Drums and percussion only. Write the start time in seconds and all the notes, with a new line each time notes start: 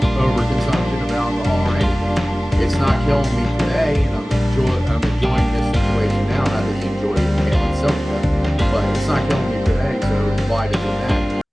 0.02 kick, ride
0.37 ride
0.58 snare
0.73 snare, ride
1.09 ride
1.44 ride
1.66 snare
1.81 kick, ride
2.16 snare, ride
2.52 kick, ride
2.73 snare
2.88 kick, ride
3.24 open hi-hat
3.45 snare
3.59 snare, ride
3.95 kick, ride
4.31 ride
4.67 snare, ride
4.87 ride
5.02 snare, ride
5.38 kick, ride
5.58 ride
5.74 kick, ride
6.10 ride
6.31 snare
6.46 snare, ride
6.82 ride
7.17 ride
7.38 snare
7.52 kick, ride
7.88 snare, ride
8.23 kick, ride
8.45 snare
8.59 kick, ride
8.95 open hi-hat
9.16 snare
9.30 snare, ride
9.66 kick, ride
10.02 ride
10.38 snare, ride
10.58 ride
10.73 snare, ride
11.09 kick, ride
11.30 ride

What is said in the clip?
overconsumption of alcohol or anything. It's not killing me today, and I'm enjoy I'm enjoying this situation now. Not that you enjoy inhaling silica, but it's not killing me today. So why does it matter?